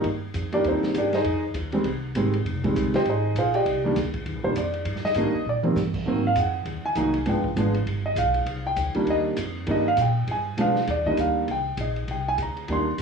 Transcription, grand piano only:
0.53 D#3 G3 A#3 D4 G4 A#4 D5
0.69 C4 D#4 G4 C5
0.98 D4 G4 A#4 D5
1.15 D#4 G#4 C5 D#5
1.73 D#3 G3 G#3 C4
2.15 D#3 G3 G#3 C4
2.63 D#3 G3 G#3 C4
2.95 G4 C5 D#5 G5
3.09 D#4 G#4 C5 D#5
3.38 F4 G#4 C5 F5
3.55 G4 D5 D#5 G5
3.84 D#3 G3 A#3 D4
4.43 D#3 G3 A#3 D4 C5
4.58 D5
5.05 D#5
5.16 D#3 G3 A#3 D4
5.49 D5
5.63 D#3 G3 A#3 C4
6.06 D#3 F#3 A#3 C4
6.27 F5
6.39 F#5
6.86 G#5
6.96 D#3 F#3 A#3 D#4
7.26 F3 G#3 B3 D4 G5
7.57 F3 G#3 B3 D4
8.06 D#5
8.19 F5
8.67 G5
8.95 D#3 G3 A#3 D4
9.10 D#5
9.66 D#3 G3 A#3 D4
9.71 D#5
9.88 F5
10.01 G5
10.31 G#5
10.58 F3 G#3 B3 D4 F5
10.91 D5
11.07 D#3 G3 A#3 D4 D#5
11.20 F5
11.52 G5
11.81 D#5
12.11 G5
12.29 G#5
12.42 A#5
12.69 D#3 G3 A#3 D4 C6

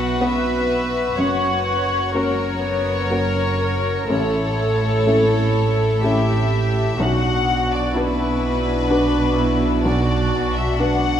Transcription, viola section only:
Already playing: F#4
0.20 B4
1.17 C#5
1.66 C#5
2.14 A#4
2.61 B3
3.10 A#4
3.60 A#4
4.09 A4
6.04 G4
7.01 F#4
7.96 E4
8.89 D4
9.37 E4
9.85 F#4
10.80 D4

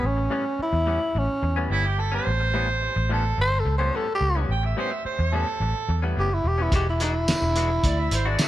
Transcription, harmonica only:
1.72 E4
1.87 G4
2.00 A4
2.15 C5
3.13 A4
4.51 G5
4.65 E5
4.78 C5
4.92 E5
5.05 C5
5.34 A4
7.86 D5
8.00 E5
8.14 C5
8.28 D5
8.42 E5

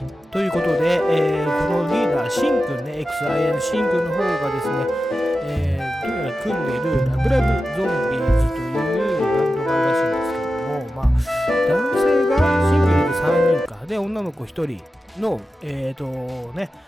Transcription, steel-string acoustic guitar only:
0.53 F3 B3 D4 F4
0.98 F3 B3 D4 F4
1.90 F3 B3 D4 F4
2.36 F3 B3 D4 F4
3.26 G#3 B3 E4 G#4
3.72 G#3 B3 E4 G#4
4.64 G#3 B3 E4 G#4
5.10 G#3 B3 E4 G#4
6.02 A3 C4 F4 G4
6.48 A3 C4 F4 G4
7.38 A3 C4 F4 G4
7.83 A3 C4 F4 G4
8.74 A3 C4 E4 A4
9.18 A3 C4 E4 A4
11.48 F3 B3 D4 F4 B4
11.92 F3 B3 D4 F4 B4
12.82 F3 B3 D4 F4 B4
13.26 F3 B3 D4 F4 B4

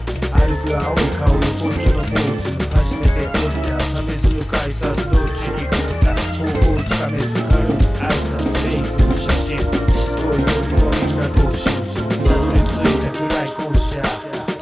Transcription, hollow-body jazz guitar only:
1.00 D3 C4 F4 A4
1.32 D3 C4 F4 A4
1.75 D3 C4 F4 A4
2.27 D3 C4 F4 A4
3.54 G3 C#4 E4
4.83 G3 D4 F4 A#4
5.47 D3 C4 F4 A4
6.54 D3 C4 F4 A4
7.37 G3 C#4 E4
7.69 G3 C#4 E4
8.66 D3 A3 C4 F4
8.98 D3 A3 C4 F4
9.94 G3 D4 F4 A#4
10.71 D3 A3 C4 F4
11.01 D3 A3 C4 F4
12.19 D3 A3 C4 F4
12.83 D3 A3 C4 F4

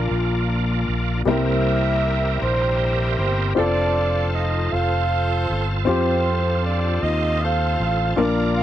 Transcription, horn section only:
Already playing: A#3 D4 F4 A#4
1.28 E4 G4 A#4 E5
2.41 C4 E4 G4 C5
3.17 C4 C5
3.56 D4 F4 A4 D5
4.33 D#4 D#5
4.72 F4 A4 C5 F5
5.88 C4 F4 A4 C5
6.65 D4 D5
7.03 D#4 D#5
7.41 F4 A4 C5 F5
8.18 D4 F4 A#4 D5
8.56 F4 A#4 D5 F5

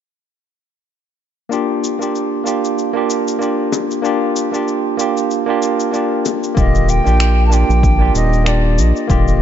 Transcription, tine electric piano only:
1.49 A#3 D4 F4 G4
1.99 A#3 D4 F4 G4
2.44 A#3 D4 F4 G4
2.93 A#3 D4 F4 G4
3.39 A#3 D4 F4 G4
4.02 A#3 D4 F4 G4
4.52 A#3 D4 F4 G4
4.97 A#3 D4 F4 G4
5.46 A#3 D4 F4 G4
5.91 A#3 D4 F4 G4
6.55 D3 A#3 F4 G4
7.04 A#3 D4 F4 G4
7.49 A#3 D4 F4 G4
7.98 A#3 D4 F4 G4
8.44 A#3 D4 F4 G4
9.07 D3 A#3 F4 G4

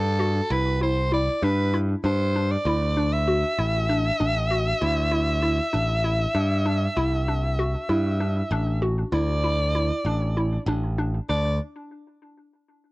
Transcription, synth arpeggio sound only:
Already playing: D4
0.20 F#4
0.50 E4
0.81 E4
1.12 E4
1.43 D4
1.74 E4
2.05 D4
2.36 D4
2.67 E4
2.97 D4
3.28 F#4
3.58 E4
3.89 D4
4.20 D4
4.50 F#4
4.81 E4
5.11 E4
5.42 E4
5.73 D4
6.04 E4
6.35 D4
6.66 D4
6.97 E4
7.28 D4
7.59 F#4
7.89 E4
8.20 D4
8.52 D4
8.82 F#4
9.12 E4
9.44 E4
9.75 E4
10.06 D4
10.37 E4
10.68 D4
10.99 D4
11.29 D4

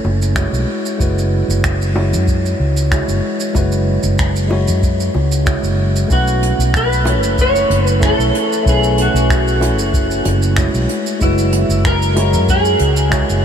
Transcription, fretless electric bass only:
0.04 F#1
0.52 B1
1.00 F#1
1.48 F#1
2.12 F#2
2.59 C#2
3.08 F#1
3.55 F#1
4.03 F#1
4.67 F#2
5.15 C#2
5.63 F#1
6.10 B1
6.58 B1
7.22 F#1
7.70 F#1
8.18 B1
8.66 B1
9.14 B1
9.78 F#1
10.25 F#1
10.74 B1
11.21 F#1
11.69 F#1
12.33 F#2
12.80 C#2
13.29 F#1

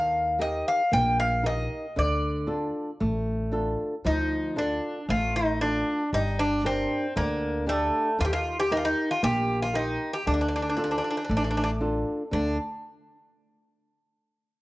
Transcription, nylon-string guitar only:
Already playing: D#3
0.39 D#4 G4 A#4
0.91 A#3
1.43 D#4 G4 A#4
1.96 D3
2.47 D4 F4 A4
3.00 A3
3.52 D4 F4 A4
4.05 F3
4.56 D4 F4 A4
5.09 A3
5.61 D4 F4 A4
6.13 G3
6.64 D4 G4 A#4
7.16 D3
7.66 D4 G4 D5
8.19 D#3
8.71 D#4 G4 A#4
9.23 A#3
9.74 D#4 G4 A#4
10.27 D3
10.77 D4 F4 A4
11.29 A3
11.81 D4 F4 A4
12.31 D3 A3

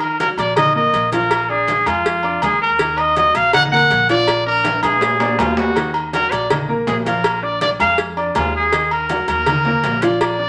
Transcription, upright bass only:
0.37 A#1
0.93 A#1
1.86 F2
2.42 D#2
3.35 A#1
3.90 A#1
4.83 A#2
5.39 D#2
6.31 A#1
6.87 A#1
7.80 F2
8.35 D#2
9.27 D#2
9.84 A#1

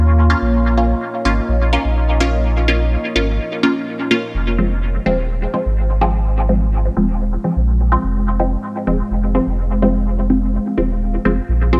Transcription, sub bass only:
Already playing: D#2
0.42 A#1
1.25 G#1
1.49 A#1
1.85 A#1
3.16 G#1
4.35 F1
5.06 D#1
5.66 G#1
6.97 D#1
7.57 A#1
8.04 F1
8.87 D#1
9.11 F1
9.47 F1
10.78 D#1
11.25 F1
11.49 A#1

